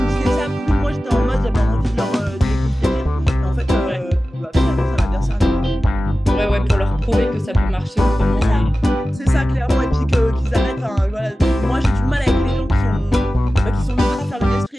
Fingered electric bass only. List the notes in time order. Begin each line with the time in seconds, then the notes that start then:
Already playing: G1
0.68 G1
1.12 A1
1.34 G1
1.55 A1
2.41 C2
3.05 D2
3.27 C2
4.55 C2
4.98 G1
5.41 F1
5.84 G1
6.49 B1
6.70 G1
7.55 G1
7.98 A1
8.20 G1
8.41 A1
9.27 C2
9.92 D2
10.13 C2
11.41 C2
11.84 G1
12.27 F1
12.70 G1
13.34 B1
13.57 G1
14.41 G2